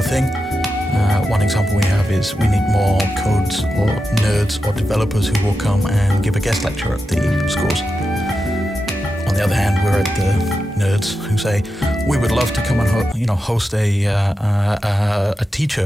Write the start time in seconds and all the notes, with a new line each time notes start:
0.05 E2 C#3 A3 B3 C#4 E4 G4 F#5, kick, high conga, shaker
0.22 low conga, shaker
0.35 low woodblock
0.50 E2 B3 C#4 E4 G4, high conga, shaker
0.64 finger snap, kick, shaker
0.80 E2, shaker
0.93 B3 C#4 E4 B4, high conga
1.10 low conga, low woodblock, shaker
1.23 E2 E5, kick, shaker
1.38 B3 C#4 E4 G4, high conga, shaker
1.69 E2, shaker
1.81 B3 C#4 E4 G4 C#5, finger snap, kick, low woodblock, shaker
1.98 E2, high conga, shaker
2.28 shaker
2.37 F#3 G5
2.41 D2 C#3 D3 A3 C#4 E4 F#4 F#5, kick, high conga, low woodblock, shaker
2.58 low conga, shaker
2.85 D2 F#3 A3 C#4 E4, high conga, shaker
3.00 F#5, finger snap, kick, shaker
3.16 D2, low woodblock, shaker
3.28 F#3 A3 C#4 A4, high conga
3.45 low conga, shaker
3.59 D2 E5, kick, shaker
3.74 F#3 A3 C#4 E4, high conga, shaker
3.88 D5, low woodblock
4.04 A1, shaker
4.16 F#3 A3 C#4 E4, finger snap, kick, shaker
4.33 D2, high conga, shaker
4.63 low woodblock, shaker
4.75 B1 A3 B3 C#4 D4 F#4 A4, kick, high conga, shaker
4.93 low conga, shaker
5.20 B1 A3 C#4 D4 F#4, high conga, shaker
5.35 finger snap, kick, low woodblock, shaker
5.51 B1, shaker
5.63 A3 C#4 D4 B4, high conga
5.80 low conga, shaker
5.94 B1, kick, shaker
6.08 A3 C#4 D4 F#4, high conga, low woodblock, shaker
6.39 F#1, shaker
6.52 A3 C#4 D4 F#4, finger snap, kick, shaker
6.69 B1, high conga, shaker
6.82 low woodblock
6.99 shaker
7.10 E2 G3 B3 D4 E4 F#4 D5, kick, high conga, shaker
7.27 low conga, shaker
7.56 E2 G3 B3 D4 F#4, high conga, low woodblock, shaker
7.70 F#5, finger snap, kick, shaker
7.87 E2, shaker
7.98 G3 B3 D4 A4 G5, high conga
8.15 low conga, shaker
8.29 E2 E5, kick, low woodblock, shaker
8.44 G3 B3 D4 F#4, high conga, shaker
8.75 B1, shaker
8.87 G3 B3 D4 F#4 D5, finger snap, kick, shaker
9.03 E2, high conga, low woodblock, shaker
9.34 shaker
9.46 E2 C#3 A3 B3 C#4 E4 G4 G5, kick, high conga, shaker
9.63 low conga, shaker
9.76 low woodblock
9.91 E2 B3 C#4 E4 G4, high conga, shaker
10.05 finger snap, kick, shaker
10.21 E2, shaker
10.34 F#3 A3 C#4 A4, high conga
10.51 low conga, low woodblock, shaker
10.64 E3 F#4
11.81 D2 C#3 D3 F#3 A3 C#4 E4 F#4 E5, kick, high conga, low woodblock, shaker
11.99 shaker
12.13 D5
12.26 D2 F#3 A3 C#4 E4, high conga, shaker
12.41 D5, finger snap, kick, shaker
12.57 D2, low woodblock, shaker
12.69 F#3 A3 C#4 A4, high conga
12.87 shaker
13.00 D2 F#5, kick, shaker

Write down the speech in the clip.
of thing. Uh, one example we have is we need more codes or nerds or developers who will come and give a guest lecture at the mm. schools. On the other hand, we're at the nerds who say, we would love to come and ho- you know host a uh, uh, a teacher